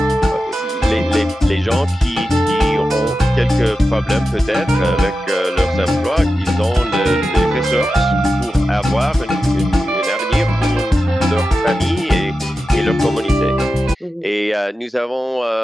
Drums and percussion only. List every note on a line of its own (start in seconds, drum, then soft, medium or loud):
0.09 closed hi-hat medium
0.22 kick medium
0.22 cross-stick medium
0.22 closed hi-hat soft
0.22 high conga medium
0.22 low agogo medium
0.22 maracas medium
0.52 closed hi-hat soft
0.52 maracas medium
0.69 closed hi-hat soft
0.69 maracas soft
0.82 kick medium
0.82 cross-stick medium
0.82 closed hi-hat soft
0.82 low agogo medium
0.82 maracas medium
0.99 high conga medium
1.11 cross-stick medium
1.11 closed hi-hat soft
1.11 low agogo medium
1.11 maracas medium
1.29 closed hi-hat soft
1.41 kick loud
1.41 closed hi-hat medium
1.41 maracas medium
1.71 cross-stick medium
1.71 closed hi-hat soft
1.71 high conga medium
1.71 low agogo medium
1.71 maracas loud
1.88 closed hi-hat medium
1.88 maracas soft
2.01 kick medium
2.01 closed hi-hat medium
2.01 maracas medium
2.16 cross-stick medium
2.16 high conga medium
2.16 low agogo medium
2.31 closed hi-hat medium
2.31 low conga medium
2.31 maracas medium
2.46 closed hi-hat medium
2.46 high conga medium
2.46 maracas soft
2.60 kick medium
2.60 cross-stick medium
2.60 closed hi-hat medium
2.60 low agogo medium
2.60 maracas medium
2.90 closed hi-hat medium
2.90 maracas medium
3.06 closed hi-hat soft
3.06 low conga soft
3.20 kick medium
3.20 cross-stick medium
3.20 closed hi-hat medium
3.20 low agogo medium
3.20 maracas medium
3.50 closed hi-hat soft
3.50 low agogo medium
3.50 maracas medium
3.66 closed hi-hat soft
3.66 maracas soft
3.80 kick loud
3.80 closed hi-hat soft
3.80 maracas medium
4.09 cross-stick medium
4.09 closed hi-hat soft
4.09 high conga medium
4.09 low agogo medium
4.09 maracas medium
4.26 closed hi-hat soft
4.26 maracas soft
4.39 kick medium
4.39 closed hi-hat soft
4.39 maracas medium
4.54 cross-stick medium
4.54 high conga medium
4.54 low agogo medium
4.69 closed hi-hat soft
4.69 low conga medium
4.69 maracas medium
4.84 closed hi-hat soft
4.84 high conga medium
4.99 kick medium
4.99 cross-stick medium
4.99 closed hi-hat soft
4.99 high conga medium
4.99 low agogo medium
4.99 maracas medium
5.28 closed hi-hat medium
5.28 maracas medium
5.44 closed hi-hat soft
5.44 maracas soft
5.57 kick medium
5.57 cross-stick medium
5.57 closed hi-hat soft
5.57 low agogo medium
5.57 maracas medium
5.73 high conga medium
5.86 cross-stick medium
5.86 closed hi-hat soft
5.86 low conga medium
5.86 low agogo medium
5.86 maracas medium
6.04 closed hi-hat soft
6.16 kick loud
6.16 closed hi-hat medium
6.16 maracas medium
6.45 cross-stick medium
6.45 closed hi-hat soft
6.45 high conga medium
6.45 low agogo medium
6.45 maracas medium
6.61 closed hi-hat medium
6.61 maracas soft
6.75 kick medium
6.75 closed hi-hat soft
6.75 maracas medium
6.92 cross-stick medium
6.92 high conga medium
6.92 low agogo medium
7.05 closed hi-hat medium
7.05 low conga medium
7.05 maracas medium
7.23 closed hi-hat medium
7.23 high conga medium
7.35 kick loud
7.35 cross-stick medium
7.35 closed hi-hat medium
7.35 high conga medium
7.35 low agogo medium
7.35 maracas medium
7.64 closed hi-hat medium
7.64 maracas medium
7.80 closed hi-hat soft
7.80 maracas soft
7.94 kick medium
7.94 cross-stick medium
7.94 closed hi-hat medium
7.94 low agogo medium
7.94 maracas medium
8.11 high conga medium
8.24 closed hi-hat medium
8.24 low conga medium
8.24 low agogo medium
8.24 maracas medium
8.42 closed hi-hat medium
8.54 kick medium
8.54 closed hi-hat medium
8.54 maracas medium
8.83 cross-stick medium
8.83 closed hi-hat soft
8.83 high conga medium
8.83 low agogo medium
8.83 maracas medium
9.00 closed hi-hat medium
9.00 maracas soft
9.13 kick medium
9.13 closed hi-hat medium
9.13 maracas medium
9.29 cross-stick medium
9.29 high conga medium
9.29 low agogo medium
9.43 closed hi-hat medium
9.43 low conga medium
9.43 maracas medium
9.59 closed hi-hat medium
9.59 high conga medium
9.72 kick medium
9.72 cross-stick medium
9.72 closed hi-hat soft
9.72 high conga medium
9.72 low agogo medium
9.72 maracas medium
10.03 closed hi-hat medium
10.03 maracas medium
10.19 closed hi-hat soft
10.33 kick medium
10.33 cross-stick medium
10.33 closed hi-hat soft
10.33 low agogo medium
10.33 maracas medium
10.49 high conga medium
10.62 cross-stick medium
10.62 closed hi-hat soft
10.62 low agogo medium
10.62 maracas medium
10.79 closed hi-hat soft
10.92 kick medium
10.92 closed hi-hat medium
10.92 maracas medium
11.21 cross-stick medium
11.21 closed hi-hat soft
11.21 high conga medium
11.21 low agogo medium
11.21 maracas medium
11.37 closed hi-hat soft
11.37 maracas soft
11.51 kick medium
11.51 closed hi-hat soft
11.51 maracas medium
11.67 cross-stick medium
11.67 high conga medium
11.67 low agogo medium
11.80 closed hi-hat medium
11.80 low conga medium
11.80 maracas medium
11.97 closed hi-hat medium
11.97 high conga medium
11.97 maracas soft
12.10 kick loud
12.10 cross-stick medium
12.10 closed hi-hat medium
12.10 high conga medium
12.10 low agogo medium
12.10 maracas medium
12.40 closed hi-hat soft
12.40 maracas medium
12.56 closed hi-hat soft
12.56 low conga medium
12.56 maracas soft
12.69 kick loud
12.69 cross-stick medium
12.69 closed hi-hat soft
12.69 low agogo medium
12.69 maracas medium
12.86 high conga medium
12.99 closed hi-hat soft
12.99 low conga medium
12.99 low agogo medium
12.99 maracas medium
13.16 closed hi-hat medium
13.16 maracas soft
13.29 kick medium
13.29 closed hi-hat soft
13.29 maracas medium
13.58 cross-stick medium
13.58 closed hi-hat soft
13.58 low agogo soft
13.58 maracas medium
13.76 closed hi-hat soft
13.89 kick medium
13.89 closed hi-hat soft
13.89 maracas medium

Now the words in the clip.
euh, les, les, gens qui, qui, ont quelques problèmes peut-être avec euh, leurs emplois, ils ont les ressources pour avoir un avenir pour leur famille et, et leur communauté. Mmh et euh, nous, avons,